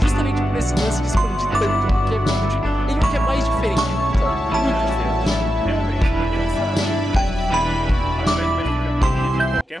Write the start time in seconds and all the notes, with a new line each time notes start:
Already playing: G3 G4 E5
0.01 G1 G2 D3 B3 D4 F#4 D5 F#5, kick, ride
0.58 B1
0.76 D4, snare, ride, tambourine
1.13 G1 B3 D4 F#4, kick
1.17 F#3 C6
1.50 G1 G2 D3 F#3 B3 D4 E4, ride
1.55 D6
1.89 F#4, kick
2.26 E4, snare, tambourine
2.63 G1 F#3 B3 D4
3.00 A1 A2 E3 G3 C#4 E4 C#5 A5 C#6, kick
3.58 B1
3.76 C#4 A5 C#6, snare, ride, tambourine
4.02 C#6
4.13 C#2 G3 C#4 E4 F#4, kick
4.26 E6
4.50 A1 A2 E3 G3 E4, ride
4.54 C#4 E4 A5
4.89 F#4
5.26 E4, snare, ride, tambourine
5.64 F#1 D4
6.01 E1 E3 G3 D4 E4 B4 D5 B5, kick, ride
6.58 G1
6.77 D4, snare, tambourine
7.13 E1 F#3 D4 E4 B4 G5, kick
7.50 E1 E3 G3 D4 E4 B4 B5, ride
7.89 F#4, kick
8.26 E4 D6, snare, ride, tambourine
8.63 B1 D4 E4 B4
9.01 C2 C3 E3 G3 C4 E4 G4 C5 C6, kick
9.39 E5 G6